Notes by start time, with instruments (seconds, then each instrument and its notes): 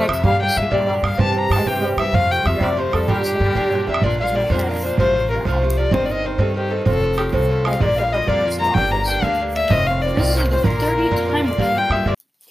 Already playing: fiddle C5
0.08 upright bass F2, bouzouki C3 F3 A3 F4, fiddle E5, flute E5, bodhran
0.24 upright bass G2, bouzouki A#2 D3 D4 G4, flute F5, fiddle F5, bodhran
0.40 bouzouki A#2 D3 D4 G4, fiddle G5, bodhran
0.55 upright bass G2, bouzouki A#2 D3 D4 G4, fiddle E5
0.71 upright bass G2, bouzouki A#2 D3 D4 G4, flute D5, fiddle D5, bodhran
0.87 bouzouki A#2 D3 D4 G4, bodhran
1.02 upright bass G2, bouzouki A#2 D3 D4 G4, flute F5, fiddle F5, bodhran
1.17 upright bass G2, bouzouki C3 E3 C4 G4, flute A5, fiddle A5, bodhran
1.32 bouzouki C3 E3 C4, fiddle A5, bodhran
1.37 bouzouki G4, fiddle A#5
1.50 upright bass G2, bouzouki C3 E3 C4 G4, flute A5, fiddle A5, bodhran
1.64 upright bass G2, bouzouki C3 E3 C4 G4, flute G5, fiddle G5, bodhran
1.82 bouzouki C3 E3 C4 G4, bodhran
1.97 upright bass G2, bouzouki C3 E3 C4 G4, flute E5, fiddle E5, bodhran
2.12 upright bass F2, bouzouki C3 F3 A3 F4, flute F5, fiddle F5, bodhran
2.29 bouzouki C3 F3 A3 F4, fiddle G5
2.45 upright bass F2, bouzouki C3 F3 A3 F4, fiddle E5, bodhran
2.59 upright bass F2, bouzouki C3 F3 A3 F4, flute D5, fiddle D5, bodhran
2.76 bouzouki C3 F3 A3 F4, flute C5, fiddle C5, bodhran
2.91 upright bass F2, bouzouki C3 F3 A3 F4, flute A4, fiddle A4, bodhran
3.08 upright bass G2, bouzouki A#2 D3 D4 G4, flute G4, fiddle G4, bodhran
3.24 bouzouki A#2 D3 D4 G4, bodhran
3.39 upright bass G2, bouzouki A#2 D3 D4 G4
3.55 upright bass G2, bouzouki A#2 D3 D4 G4, bodhran
3.71 bouzouki A#2 D3 D4 G4, bodhran
3.88 upright bass F2, bouzouki A#2 D3 D4 G4, fiddle E5
3.94 bodhran
4.02 upright bass A#1, bouzouki A#2 D3 D4 F4, fiddle D5, bodhran
4.19 bouzouki A#2 D3 D4 F4, fiddle F5, bodhran
4.34 bouzouki A#2 D3 D4 F4, fiddle D5
4.50 upright bass F2, bouzouki A#2 D3 D4 F4, fiddle C5, bodhran
4.67 bouzouki A#2 D3 D4 F4, fiddle A#4
4.83 bouzouki A#2 D3 D4 F4, fiddle C5
4.98 upright bass A1, bouzouki C3 F3 A3 F4, fiddle C5, bodhran
5.14 bouzouki C3 F3 A3 F4, bodhran
5.30 bouzouki C3 F3 A3 F4, fiddle A#4
5.45 upright bass C2, bouzouki C3 F3 A3 F4, fiddle C5, bodhran
5.62 bouzouki C3 F3 A3 F4
5.77 bouzouki C3 F3 A3 F4, fiddle D5
5.91 upright bass G1, bouzouki G2 D#3 C4 D#4, fiddle C5, bodhran
6.05 bouzouki G2, fiddle D5, bodhran
6.10 bouzouki D#3 C4 D#4, fiddle D#5
6.23 bouzouki G2 D#3 C4 D#4, fiddle C5
6.38 upright bass G2, bouzouki G2 D#3 C4 D#4, fiddle A4, bodhran
6.54 bouzouki G2 D#3 C4 D#4, fiddle G4
6.68 bouzouki G2 D#3 C4 D#4, fiddle A4
6.85 upright bass F1, bouzouki A2 F3 C4 F4, fiddle A4, bodhran
7.01 bouzouki A2 F3 C4 F4, bodhran
7.17 bouzouki A2 F3 C4 F4, fiddle G4, bodhran
7.32 upright bass C2, bouzouki A2 F3 C4 F4, fiddle A4, bodhran
7.49 bouzouki A2 F3 C4 F4
7.65 bouzouki A2 F3 C4 F4, fiddle F5, bodhran
7.80 upright bass A#1, bouzouki A#2 D3 A#3 F4, flute D5, fiddle D5, bodhran
7.95 bouzouki A#2 D3 A#3 F4, flute F5, fiddle F5, bodhran
8.12 bouzouki A#2 D3 A#3 F4, flute D#5, fiddle D#5
8.27 upright bass F2, bouzouki A#2 D3 A#3 F4, flute D5, fiddle D5, bodhran
8.44 bouzouki A#2 D3 A#3 F4
8.59 bouzouki A#2 D3 A#3 F4, fiddle A#5, flute A#5
8.74 upright bass G1, bouzouki G2 D3 A#3 D4, fiddle G5, flute G5, bodhran
8.91 bouzouki G2 D3 A#3 D4, fiddle A#5, flute A#5, bodhran
9.07 bouzouki G2 D3 A#3 D4, fiddle G5, flute G5
9.22 upright bass D2, bouzouki G2 D3 A#3 D4, flute F5, fiddle F5, bodhran
9.41 bouzouki G2 D3 A#3 D4
9.55 bouzouki G2 D3 A#3 D4, flute E5, fiddle E5
9.69 upright bass F1, bouzouki A2 D#3 C4 F4, flute D#5, fiddle D#5, bodhran
9.86 bouzouki A2 D#3 C4, flute F5, fiddle F5, bodhran
9.90 bouzouki F4
10.01 bouzouki A2 D#3 C4, flute D5, fiddle D5
10.06 bouzouki F4
10.17 upright bass C2, bouzouki A2 D#3 C4 F4, bodhran
10.33 bouzouki A2 D#3 C4, flute C5, fiddle C5
10.38 bouzouki F4
10.48 bouzouki A2 D#3 C4, flute C5, fiddle C5
10.52 bouzouki F4
10.64 upright bass A#1, bouzouki A#2 D3 A#3 F4, flute A#4, fiddle A#4, bodhran
10.80 bouzouki A#2 D3 A#3 F4, bodhran
10.96 bouzouki A#2 D3 A#3 F4
11.11 upright bass F2, bouzouki A#2 D3 A#3 F4, bodhran
11.26 bouzouki A#2 D3 A#3 F4
11.42 bouzouki A#2 D3 A#3 F4, flute D5, fiddle D5
11.58 bouzouki G2 D3 A#3 F4, upright bass G2, flute F5, fiddle F5, bodhran
11.75 bouzouki G2 D3 A#3 F4, flute G5, fiddle G5, bodhran
11.90 upright bass G2, bouzouki G2 D3 A#3 F4, fiddle E5, bodhran
12.05 upright bass G2, bouzouki G2 D3 A#3 F4, flute D5, fiddle D5, bodhran